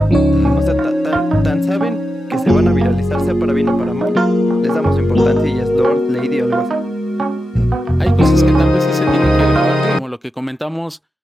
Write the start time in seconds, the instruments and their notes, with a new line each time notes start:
0.00 fingered electric bass G#1
0.11 fingered electric bass C#2, fm electric piano F3 C#4 D#4 C#5
0.45 clean electric guitar C#4
0.79 muted clean electric guitar stroke
1.13 clean electric guitar F4, muted fingered electric bass stroke
1.31 fingered electric bass G#1, clean electric guitar D#4
1.81 clean electric guitar C#4
2.32 clean electric guitar C4
2.46 fingered electric bass F#1, fm electric piano F#3 A#3 F4 G#4, muted clean electric guitar stroke
2.66 clean electric guitar A#3
2.81 clean electric guitar A#3
3.15 clean electric guitar C#4
3.67 clean electric guitar C#4
3.83 muted clean electric guitar stroke
4.01 clean electric guitar D#4
4.15 fm electric piano F#3 A#3 F4 A#4, clean electric guitar F4
4.51 muted clean electric guitar stroke
4.69 clean electric guitar C#4
4.84 fingered electric bass F#1, clean electric guitar C#4
5.15 fingered electric bass G#1, fm electric piano G#3 B3 F#4, muted clean electric guitar stroke
5.19 fm electric piano A#4
5.37 clean electric guitar D#4
5.85 clean electric guitar C#4
6.19 muted clean electric guitar stroke
6.52 clean electric guitar F4
6.71 clean electric guitar D#4
7.20 clean electric guitar C#4
7.55 fingered electric bass A#1
7.72 clean electric guitar B3
7.87 fingered electric bass F1, muted clean electric guitar stroke
8.06 fingered electric bass F#1, clean electric guitar A#3
8.19 fingered electric bass C#2, horn section C3 D#3 G#3 D#4, fm electric piano C#3 F3 D#4 C5, clean electric guitar C4, string section D#5 F5 C6 D#6
8.55 clean electric guitar C#4
9.07 clean electric guitar C#4, muted fingered electric bass stroke
9.22 fingered electric bass C#2, muted clean electric guitar stroke
9.40 clean electric guitar D#4
9.56 clean electric guitar F4
9.89 muted clean electric guitar stroke